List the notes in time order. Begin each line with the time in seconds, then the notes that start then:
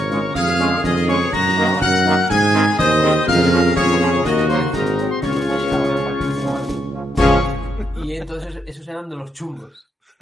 Already playing: G#1 A#4 C#5 C#6
0.10 G#3 C#4 F4, snare
0.34 F2 G#4 F5 F6, concert bass drum, snare
0.47 snare
0.59 G#3 C#4 F4, snare
0.84 F2 G#4 D#5 D#6, concert bass drum, snare
0.96 snare
1.08 G#3 C#4 F4 C#5 C#6, snare
1.33 F#2 F#4 A#5 A#6, concert bass drum, snare, crash
1.57 D#3 A#3 D#4
1.81 F#2 A#4 F#5 F#6, concert bass drum, snare
1.94 snare
2.06 D#3 A#3 D#4, snare
2.30 G#2 G#4 G#5 G#6, concert bass drum, snare
2.43 snare
2.54 D#3 C4 D#4 G#4, snare
2.78 D#2 C5 D#5 D#6, concert bass drum, snare
2.92 snare
3.02 D#3 C4 D#4 G#4, snare
3.27 F2 C#4 F4 G#4 A#4 F5 F6, concert bass drum, snare, crash
3.52 F3 C#4
3.76 F2 C#4 F4 G#4 C#5 C#6, concert bass drum, snare
3.88 snare
4.01 F3 C#4, snare
4.24 D#2 A#3 F#4 A#4 D#5 D#6, concert bass drum, snare
4.37 snare
4.49 F#3 A#3 C5 C6, snare
4.73 G#1 C4 D#4 F#4 G#4 A#4 A#5, concert bass drum, snare
4.86 snare
4.98 F#3 C4, snare
5.10 C5 C6
5.22 C#2 C#4 F4 G#4 C#5 C#6, concert bass drum, snare, crash
5.48 F3 C#4
5.71 C#2, concert bass drum, snare
5.84 snare
5.96 F3 C#4, snare
6.20 C#2, concert bass drum, snare
6.44 F3 C#4
6.69 C#2, concert bass drum, snare
6.93 F3 C#4
7.17 C#2 F3 C#4 F4 G#4 C#5 F5 C#6, concert bass drum, snare, crash